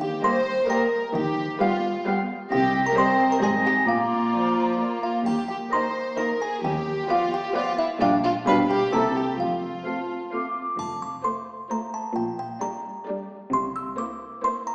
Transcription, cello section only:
0.00 0.13 D#3 medium
1.14 1.50 D#3 medium
2.52 2.87 C3 medium
3.42 3.78 G#2 medium
3.88 4.24 A#2 medium
5.26 5.62 D#2 soft
6.63 7.00 D#2 medium
8.01 8.37 A#2 medium
8.47 8.83 B2 medium
8.92 9.29 C3 medium
9.39 9.76 F2 soft
10.78 11.14 F2 soft
12.15 12.52 A#2 medium
13.52 13.89 C3 medium

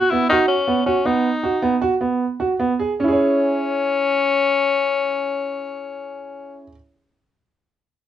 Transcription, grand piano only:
0.12 0.23 B3 medium
0.30 0.52 F#4 loud
0.68 0.78 B3 medium
0.86 0.97 F#4 medium
1.05 1.27 B3 medium
1.43 1.54 F#4 medium
1.62 1.73 B3 medium
1.82 1.93 F#4 loud
2.01 2.23 B3 medium
2.40 2.51 F#4 medium
2.59 2.71 B3 medium
2.79 2.91 G#4 medium
3.00 6.62 C#4 medium
3.00 6.66 E4 medium
3.08 6.70 G#4 medium
3.12 6.74 C#5 medium

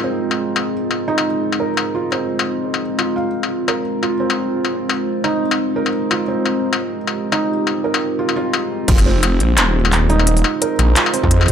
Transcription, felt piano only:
0.00 0.72 C4 medium
0.00 1.08 D#4 medium
0.00 1.95 F4 medium
0.00 1.60 A#4 medium
1.08 1.24 D#4 medium
1.60 1.71 A#4 medium
1.95 2.06 F4 medium
2.12 2.80 C4 medium
2.99 3.14 F4 medium
3.16 3.27 F5 medium
3.68 3.79 A#4 medium
4.02 4.13 F4 medium
4.20 4.88 C4 medium
5.24 5.41 D#4 loud
5.76 5.87 A#4 medium
6.11 6.22 F4 medium
6.28 6.96 C4 medium
7.32 7.49 D#4 medium
7.84 7.95 A#4 medium
8.19 8.30 F4 medium
8.36 8.52 F4 medium
8.88 8.99 F4 medium
9.06 9.73 C4 medium
10.10 10.26 D#4 loud
10.62 10.73 A#4 medium
10.96 11.07 F4 medium
11.14 11.52 C4 medium

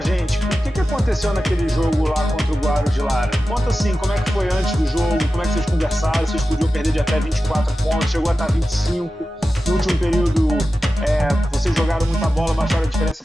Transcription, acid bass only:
0.05 0.12 G#3 medium
0.18 0.24 G#2 medium
0.29 0.33 G#2 loud
0.42 0.53 G#3 loud
0.52 0.56 G#2 loud
0.65 0.69 G#2 medium
0.75 0.83 D#3 medium
0.89 0.94 G#3 medium
0.99 1.06 G#2 medium
1.12 1.15 G#2 loud
1.22 1.30 D#3 medium
1.36 1.39 G#2 medium
1.46 1.53 G#2 medium
1.59 1.62 G#2 medium
1.69 1.80 A#2 medium
1.83 1.88 G#2 medium
1.93 2.00 G#2 medium
2.06 2.09 G#2 loud
2.16 2.31 G#3 loud
2.29 2.33 G#2 loud
2.40 2.44 G#2 medium
2.53 2.58 G#2 medium
2.63 2.70 G#3 medium
2.76 2.82 G#2 medium
2.86 2.91 G#2 loud
3.00 3.11 G#3 loud
3.10 3.14 G#2 medium
3.23 3.26 G#2 medium
3.33 3.41 G#2 medium
3.47 3.52 G#3 medium
3.57 3.64 G#2 medium
3.70 3.73 G#2 medium
3.80 3.95 G#3 loud
3.93 3.97 G#2 loud
4.03 4.08 G#2 medium
4.17 4.22 G#2 medium
4.27 4.34 G#3 medium
4.40 4.46 G#2 medium
4.50 4.55 G#2 loud
4.64 4.75 G#3 medium
4.74 4.78 G#2 loud
4.87 4.90 G#2 medium
4.97 5.05 G#2 medium
5.11 5.16 G#3 medium
5.21 5.28 G#2 medium
5.34 5.37 G#2 loud
5.44 5.59 G#3 loud
5.57 5.61 G#2 loud
5.67 5.72 G#2 medium
5.81 5.86 G#2 medium
5.91 5.98 G#3 medium
6.04 6.10 G#2 medium
6.14 6.19 G#2 loud
6.28 6.39 G#3 loud
6.38 6.42 G#2 loud
6.51 6.55 G#2 medium
6.61 6.69 G#2 medium
6.75 6.80 G#3 medium
6.85 6.92 G#2 medium
6.98 7.01 G#2 loud
7.08 7.23 G#3 loud
7.21 7.25 G#2 loud
7.32 7.36 G#2 medium
7.45 7.51 G#2 medium
7.55 7.62 G#3 medium
7.68 7.74 G#2 medium
7.78 7.83 G#2 loud
7.92 8.03 G#3 loud
8.02 8.06 G#2 loud
8.15 8.19 G#2 medium
8.25 8.33 G#2 medium
8.39 8.44 G#3 medium
8.49 8.56 G#2 medium
8.62 8.65 G#2 loud
8.72 8.87 G#2 medium
8.85 8.91 F#2 loud
9.43 9.50 G#2 medium
9.56 9.59 G#2 loud
9.66 9.81 G#3 loud
9.79 9.83 G#2 loud
9.89 9.94 G#2 medium
10.03 10.08 G#2 medium
10.13 10.20 G#3 medium
10.26 10.32 G#2 medium
10.36 10.41 G#2 loud
10.50 10.61 G#3 loud
10.60 10.64 G#2 loud
10.73 10.76 G#2 medium
10.83 10.91 G#2 medium
10.97 11.02 G#3 medium
11.07 11.14 G#2 medium
11.20 11.23 G#2 loud
11.30 11.45 G#3 loud
11.43 11.47 G#2 loud
11.54 11.58 G#2 medium
11.67 11.72 G#2 medium
11.77 11.84 G#3 medium
11.90 11.96 G#2 medium
12.00 12.05 G#2 loud
12.14 12.25 G#3 loud
12.24 12.28 G#2 loud
12.37 12.40 G#2 medium
12.47 12.55 G#2 medium
12.61 12.66 G#3 medium
12.71 12.78 G#2 medium
12.84 12.87 G#2 loud
12.94 13.09 G#3 loud
13.07 13.11 G#2 loud

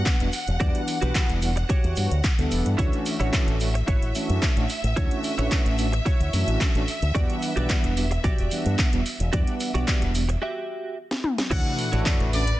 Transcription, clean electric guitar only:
0.60 0.81 F#4 loud
0.60 0.81 G4 loud
0.60 0.81 D5 loud
1.01 1.29 F#4 medium
1.01 1.29 G4 medium
1.01 1.30 B4 medium
1.56 muted clean electric guitar stroke medium
1.69 2.24 F#4 medium
1.69 2.24 G4 medium
1.69 2.24 C#5 loud
2.78 2.99 E4 loud
2.78 2.99 F#4 loud
2.78 3.00 C#5 loud
3.19 3.47 E4 medium
3.19 3.47 F#4 medium
3.19 3.48 C#5 medium
3.74 muted clean electric guitar stroke medium
3.87 4.42 E4 medium
3.87 4.42 F#4 medium
3.87 4.43 C#5 medium
4.96 5.17 E4 loud
4.96 5.18 F#4 loud
4.96 5.18 C#5 loud
5.38 5.65 E4 medium
5.38 5.66 F#4 medium
5.38 5.66 C#5 medium
5.92 muted clean electric guitar stroke medium
6.05 6.60 E4 medium
6.05 6.60 F#4 medium
6.05 6.61 C#5 medium
7.15 7.36 F#4 loud
7.15 7.36 G4 loud
7.15 7.36 D5 loud
7.56 7.84 F#4 medium
7.56 7.84 G4 medium
7.56 7.84 D5 medium
8.11 muted clean electric guitar stroke medium
8.24 8.78 F#4 medium
8.24 8.79 G4 medium
8.24 8.79 D5 medium
9.33 9.54 F#4 loud
9.33 9.54 G4 loud
9.33 9.54 D5 loud
9.74 10.02 F#4 medium
9.74 10.02 G4 medium
9.74 10.02 D5 medium
10.29 muted clean electric guitar stroke medium
10.42 10.96 F#4 medium
10.42 10.97 G4 medium
10.42 10.97 E5 loud
11.51 11.72 E4 loud
11.51 11.72 F#4 loud
11.51 11.72 C#5 medium
11.51 11.72 D5 loud
11.92 12.26 E4 medium
11.92 12.27 F#4 medium
11.92 12.27 C#5 medium
11.92 12.27 D5 medium

